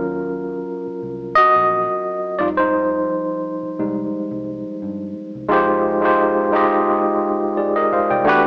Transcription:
Already playing: fingered electric bass D#2, tine electric piano F#3 C#4 F4 A#4
0.87 muted fingered electric bass stroke
1.03 fingered electric bass C2
1.35 tine electric piano F#4 D#5, muted fingered electric bass stroke
1.56 fingered electric bass A#1
2.38 fingered electric bass F2, tine electric piano F3 G3 D#4 F4 D5
2.57 tine electric piano D#4 C5
3.63 muted fingered electric bass stroke
3.79 fingered electric bass C2, tine electric piano G3 G#3 D#4
4.13 muted fingered electric bass stroke
4.31 fingered electric bass C2
4.82 fingered electric bass G2
5.35 fingered electric bass C2
5.48 fingered electric bass F2, tine electric piano G#3 D#4 F4 G4
5.53 tine electric piano C5
6.01 tine electric piano G#3 D#4 F4 G4
6.05 tine electric piano C5
6.52 tine electric piano G#3 D#4 F4 G4
6.56 tine electric piano D#5
7.57 tine electric piano G#4 D5
7.76 tine electric piano A#4 D#5
7.92 tine electric piano C5 F5, muted fingered electric bass stroke
8.10 fingered electric bass C2, tine electric piano D5 G5
8.24 fingered electric bass E2, tonewheel organ D3 E3 A3 F#5, tine electric piano A3 D4 F#4 G4
8.29 tine electric piano B4

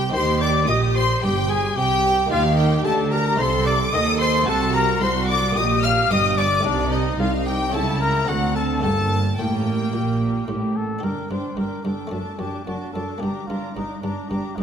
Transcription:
Already playing: double bass section C2, cello section C3, viola section G4, violin section G5
0.10 cello section D#3, harpsichord C4 D#4 G4, viola section G4, trumpet C5
0.14 double bass section D#2, harpsichord D#3, violin section C6
0.40 trumpet D5, violin section D6
0.68 double bass section A#1, cello section A#2, harpsichord A#2, viola section G4, trumpet D#5, violin section D#6
0.95 trumpet C5, violin section C6
1.22 double bass section G1, cello section G2, harpsichord G2, viola section G4, trumpet G4, violin section G5
1.49 trumpet G#4, violin section G#5
1.76 double bass section C2, cello section C3, harpsichord C3, viola section G4, trumpet G4, violin section G5
2.26 double bass section D#2, harpsichord A#3 D#4 G4
2.31 harpsichord D#3, cello section D#3, trumpet F4, viola section G4, violin section F5
2.58 trumpet G4, violin section G5
2.84 double bass section D2, harpsichord D3, cello section D3, trumpet A4, violin section A5
3.11 trumpet A#4, violin section A#5
3.36 double bass section C2, cello section C3, harpsichord A3 D#4 A4, viola section A4, trumpet C5, violin section C6
3.40 harpsichord C3
3.65 trumpet D5, violin section D6
3.92 double bass section D#2, cello section D#3, harpsichord D#3, viola section A4, trumpet D#5, violin section D#6
4.20 trumpet C5, violin section C6
4.43 harpsichord A3 D4 F#4, violin section A5
4.47 double bass section C2, harpsichord C3, cello section C3, viola section F#4, trumpet A4
4.73 trumpet A#4, violin section A#5
5.01 double bass section C2, harpsichord C2, cello section C2, viola section F#4, trumpet C5, violin section C6
5.28 trumpet D5, violin section D6
5.51 harpsichord A#3 D4 G4, violin section D#6
5.56 double bass section A#1, harpsichord A#2, cello section A#2, viola section G4, trumpet D#5, violin section D#6
5.83 trumpet F5, violin section F6
6.10 double bass section G1, cello section G2, harpsichord G2, trumpet D#5, violin section D#6
6.37 trumpet D5, violin section D6
6.60 harpsichord A3 C4 D#4, violin section D5
6.64 double bass section C2, cello section C3, harpsichord C3, trumpet D4, viola section D#4, violin section D5
6.92 trumpet D#4, violin section D#5
7.19 double bass section C2, cello section C2, harpsichord C2, trumpet F4, violin section F5
7.46 trumpet G4, violin section G5
7.70 double bass section C#2, harpsichord C#4 E4 G4, viola section E4, trumpet A4, violin section A5
7.74 cello section C#3, harpsichord C#3, violin section A5
8.00 trumpet A#4, violin section A#5
8.25 double bass section D2, cello section D3, harpsichord C4 D4 A4, viola section C4, trumpet F#4, violin section F#5
8.29 harpsichord D3
8.55 trumpet A4, violin section A5
8.80 double bass section G1, cello section G2, harpsichord A#3 D4 G4, viola section A#3, trumpet A4, violin section A5
8.85 harpsichord G2
9.37 double bass section A1, cello section A2, harpsichord A2, viola section A#3, trumpet G4, violin section G5
9.93 double bass section A#1, harpsichord A#2, cello section A#2
10.47 double bass section A1, harpsichord A2, cello section A2, trumpet G4
10.76 trumpet A4
10.99 harpsichord D4 G4, viola section D4, violin section D6
11.03 double bass section G1, harpsichord G2, cello section G2, trumpet A#4, violin section G5
11.29 double bass section G1, cello section G2, harpsichord G2, viola section D4, trumpet C5, violin section G5 D6
11.57 double bass section G1, harpsichord G2, cello section G2, viola section D4, trumpet A#4, violin section G5 D6
11.84 double bass section G1, cello section G2, harpsichord G2, viola section D4, trumpet A4, violin section G5 D6
12.07 harpsichord A3 D4
12.11 double bass section F#1, harpsichord F#2, cello section F#2, viola section D4, violin section A5 D6
12.39 double bass section F#1, harpsichord F#2, cello section F#2, viola section D4, trumpet G4, violin section A5 D6
12.66 double bass section F#1, cello section F#2, harpsichord F#2, viola section D4, trumpet F#4, violin section A5 D6
12.93 double bass section F#1, cello section F#2, harpsichord F#2, viola section D4, trumpet A4, violin section A5 D6
13.18 double bass section G1, cello section G2, harpsichord A#3 D4, viola section D4, trumpet G4, violin section A#5 D6
13.23 harpsichord G2
13.47 double bass section G1, cello section G2, harpsichord G2, viola section D4, trumpet F4, violin section A#5 D6
13.74 double bass section G1, cello section G2, harpsichord G2, viola section D4, trumpet D#4, violin section A#5 D6
14.02 double bass section G1, cello section G2, harpsichord G2, trumpet D4, viola section D4, violin section A#5 D6
14.30 double bass section G1, cello section G2, harpsichord G2, viola section D4, trumpet G4, violin section A#5 D6
14.56 double bass section G1, cello section G2, harpsichord G2, viola section D4, trumpet D#4, violin section A#5 D6

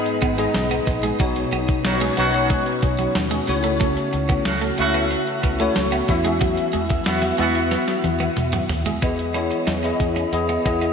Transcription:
Already playing: tine electric piano G#2 B3 D#4 G#4 D#5, ambient pad G#3 D#4 B4
0.06 closed hi-hat
0.22 fingered electric bass G#1, clean electric guitar B3, kick, closed hi-hat
0.38 clean electric guitar G#3, tine electric piano B3 D#4 G#4 D#5, closed hi-hat
0.54 fingered electric bass B1, snare, closed hi-hat
0.71 clean electric guitar B3, closed hi-hat
0.87 fingered electric bass A#1, muted clean electric guitar stroke, kick, open hi-hat
1.03 clean electric guitar G#3, closed hi-hat
1.19 fingered electric bass B1, tine electric piano B2 B3 D#4 F#4 C#5, clean electric guitar F#3, ambient pad B3 C#4, kick, closed hi-hat
1.36 closed hi-hat
1.52 fingered electric bass B1, clean electric guitar B3, closed hi-hat
1.68 muted clean electric guitar stroke, kick, closed hi-hat
1.85 fingered electric bass B1, horn section D#3 C#4 F#4, tine electric piano B3 D#4 F#4 C#5, muted clean electric guitar stroke, snare, closed hi-hat
2.01 clean electric guitar G#3, closed hi-hat
2.17 fingered electric bass B1, horn section D#3 C#4 F#4, clean electric guitar F#3, tine electric piano B3 D#4 F#4 C#5, closed hi-hat
2.34 closed hi-hat
2.50 clean electric guitar G#3, kick, closed hi-hat
2.66 closed hi-hat
2.82 fingered electric bass B1, muted clean electric guitar stroke, kick, closed hi-hat
2.99 clean electric guitar F#3, closed hi-hat
3.15 fingered electric bass D#2, snare, closed hi-hat
3.31 clean electric guitar G#3, closed hi-hat
3.47 fingered electric bass C#2, tine electric piano C#3 A3 E4 F#4 C#5, ambient pad A3 F#4, muted clean electric guitar stroke, open hi-hat
3.64 clean electric guitar A3, closed hi-hat
3.80 clean electric guitar A3, kick, closed hi-hat
3.97 closed hi-hat
4.13 fingered electric bass C#2, muted clean electric guitar stroke, closed hi-hat
4.29 clean electric guitar B3, kick, closed hi-hat
4.45 fingered electric bass C#2, horn section C#3 A3 F#4, snare, closed hi-hat
4.61 clean electric guitar A3, closed hi-hat
4.78 fingered electric bass C#2, horn section C#3 A3 F#4, tine electric piano A3 E4 F#4 E5, muted clean electric guitar stroke, closed hi-hat
4.94 clean electric guitar B3, closed hi-hat
5.11 muted clean electric guitar stroke, closed hi-hat
5.27 closed hi-hat
5.43 fingered electric bass C#2, clean electric guitar B3, kick, closed hi-hat
5.60 tine electric piano A3 E4 F#4 C#5, clean electric guitar A3, closed hi-hat
5.76 fingered electric bass C#2, snare, closed hi-hat
5.92 clean electric guitar B3, closed hi-hat
6.08 fingered electric bass E2, tine electric piano E3 B3 E4 F#4 E5, ambient pad B3 E4, muted clean electric guitar stroke, kick, open hi-hat
6.25 clean electric guitar G#3, closed hi-hat
6.41 clean electric guitar F#3, kick, closed hi-hat
6.57 closed hi-hat
6.73 fingered electric bass E2, clean electric guitar G#3, closed hi-hat
6.90 muted clean electric guitar stroke, kick, closed hi-hat
7.06 fingered electric bass E2, tine electric piano B3 E4 F#4 E5, horn section B3 F#4, muted clean electric guitar stroke, snare, closed hi-hat
7.22 clean electric guitar F#3, closed hi-hat
7.38 fingered electric bass E2, clean electric guitar G#3, tine electric piano B3 E4 F#4 E5, horn section B3 F#4, closed hi-hat
7.55 closed hi-hat
7.71 clean electric guitar B3, snare, closed hi-hat
7.88 snare, closed hi-hat
8.04 fingered electric bass E2, muted clean electric guitar stroke, closed hi-hat, high tom
8.20 clean electric guitar B3, closed hi-hat, high tom
8.37 fingered electric bass E2, closed hi-hat, mid tom
8.53 clean electric guitar F#3, closed hi-hat, mid tom
8.69 fingered electric bass D#2, muted clean electric guitar stroke, floor tom, open hi-hat
8.86 clean electric guitar G#3, closed hi-hat, floor tom
9.02 fingered electric bass E2, tine electric piano E3 B3 E4 G#4 D#5, clean electric guitar B3, kick, closed hi-hat
9.19 closed hi-hat
9.34 tine electric piano B3 E4 G#4 C#5, clean electric guitar C#4, closed hi-hat
9.51 muted clean electric guitar stroke, closed hi-hat
9.67 fingered electric bass E2, clean electric guitar D#4, snare, closed hi-hat
9.83 tine electric piano B3 E4 G#4 D#5, muted clean electric guitar stroke, closed hi-hat
10.00 fingered electric bass E2, kick, closed hi-hat
10.16 clean electric guitar C#4, closed hi-hat
10.32 fingered electric bass E2, tine electric piano B3 E4 G#4 D#5, closed hi-hat
10.49 clean electric guitar B3, closed hi-hat
10.65 fingered electric bass E2, tine electric piano B3 E4 G#4 D#5, muted clean electric guitar stroke, kick, closed hi-hat
10.82 clean electric guitar B3, closed hi-hat

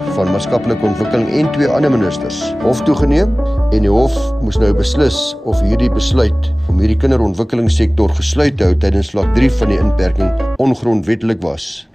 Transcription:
Already playing: grand piano D3, string section D3 F#3 A3 F#4
0.07 grand piano F#3, felt piano C#4 C#5
0.26 grand piano A3, felt piano D4 D5
0.46 grand piano D4, felt piano E4 E5
0.66 grand piano D5
0.85 felt piano F#4 F#5
1.04 grand piano A3, felt piano E4 E5
1.24 grand piano F#3
1.43 grand piano D3, felt piano D4 D5
1.63 grand piano F#3, felt piano B3 B4
1.82 grand piano A3, felt piano C#4 C#5
2.02 grand piano D4, felt piano D4 D5
2.21 grand piano D5
2.41 felt piano E4 E5
2.60 grand piano A3, felt piano D4 D5
2.80 grand piano F#3, felt piano D4 D5
2.99 808-style bass A1, felt piano A3 A4
3.19 felt piano B3 B4
3.38 felt piano C#4 C#5
3.58 808-style bass A1, felt piano D4 D5
3.97 felt piano E4 E5
4.16 felt piano C#4 C#5
4.55 808-style bass A1, felt piano A3 A4
4.75 felt piano B3 B4
4.84 808-style bass C#2
4.94 felt piano C#4 C#5
5.14 felt piano D4 D5
5.53 808-style bass A1, felt piano E4 E5
5.72 felt piano C#4 C#5
5.91 felt piano C#4 C#5
6.11 808-style bass D2
6.69 808-style bass D2
7.67 808-style bass D2
8.45 808-style bass D3
8.54 808-style bass D2
8.64 808-style bass D2
9.23 808-style bass A1, felt piano A3 A4
9.42 felt piano B3 B4
9.62 felt piano C#4 C#5
9.81 808-style bass A1, felt piano D4 D5
10.20 felt piano E4 E5
10.40 felt piano C#4 C#5

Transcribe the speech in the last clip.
van maatskaplike ontwikkeling en twee ander ministers hof toegeneem en die hof moes nou beslis of hierdie besluit om hierdie kinderontwikkelingssektor gesluit te hou tydens vlak 3 van die inperking ongrondwettelik was.